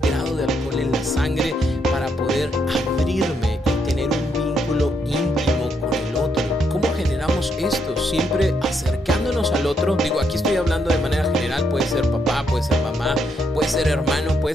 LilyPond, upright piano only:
\new Staff \with { instrumentName = "Upright piano" } { \time 4/4 \key ees \major \tempo 4 = 133 << { g''8 r2. r8 | r2 r8 <g' ees''>8 <aes' f''>8 <c'' aes''>8~ | <c'' aes''>8 r2. r8 | r1 |
r2. f''8 <g' ees''>8~ | <g' ees''>8 r2. r8 | r2 r8 <f' d''>8 <aes' f''>8 <d'' bes''>8~ | <d'' bes''>8 r2. r8 | } \\ { <c' e' g' bes'>8 r16 <c' e' g' bes'>8 r16 <c' e' g' bes'>8 r16 <c' d' e' g' bes'>8. r16 <c' e' g' c''>8 r16 | <c' f' aes' c''>8 r16 <c' f' aes' c''>8 r16 <c' f' aes' c''>8 r16 <c' f' aes' c''>8. r4 | <d' f' bes' d''>8 r16 <d' f' bes' d''>8 r16 <d' f' bes' d''>8 r16 <d' f' bes' d''>8. r16 <d' f' bes' d''>8 r16 | <ees' g' bes' ees''>8 r16 <ees' g' bes' ees''>8 r16 <ees' g' bes' ees''>8 r16 <ees' g' bes' ees''>8 r16 <ees' g' bes' d'' ees''>8. r16 |
<ees' g' c'' ees''>8 r16 <ees' g' c'' ees''>8 r16 <ees' g' c'' ees''>8 r16 <ees' g' c'' ees''>8 r4 r16 | <ees' aes' c'' ees''>8 r16 <ees' aes' c'' ees''>8 r16 <ees' aes' c'' ees''>8 r16 <ees' aes' c'' ees''>8 r16 <ees' aes' c'' ees''>8. r16 | <ees' f' bes' ees''>8 r16 <ees' f' bes' ees''>8 r16 <ees' f' bes' d''>8 r16 <d' f' bes' d''>8 r4 r16 | <ees' g' bes' ees''>8 r16 <ees' g' bes' ees''>8 r16 <ees' g' bes' ees''>8 r16 <ees' g' bes' ees''>8 r16 <ees' g' bes' ees''>8. r16 | } >> }